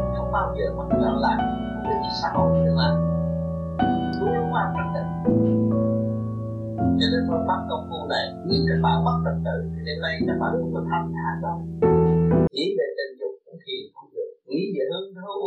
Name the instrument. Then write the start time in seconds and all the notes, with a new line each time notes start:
grand piano
Already playing: B1 C#5 D5
0.90 A3 B3 F#4 E5
1.39 F#5
1.85 A5
2.35 E2 C#5
2.83 D5
3.79 G3 B3 E4 F#5
4.26 G5
4.75 B5
5.25 A2 G3 A3 B3 E4 B4
5.71 C#5
6.78 F2 F3 A3 C4 F4 F5
7.31 E5
8.50 E2 G4
10.20 G3 B3 E4 F#4
11.82 E2 F#4 A4
12.31 G3 B3 E4 F#4 G4 B4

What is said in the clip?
không bao giờ mất loạn lại cũng được xã hội tương lai luôn luôn vào trật tự. Cho nên phương pháp công phu này, nếu các bạn mất trật tự, thì đêm nay các bạn không có thanh thản đâu nghĩ về tình dục cũng thiền không được, nghĩ về hương thơ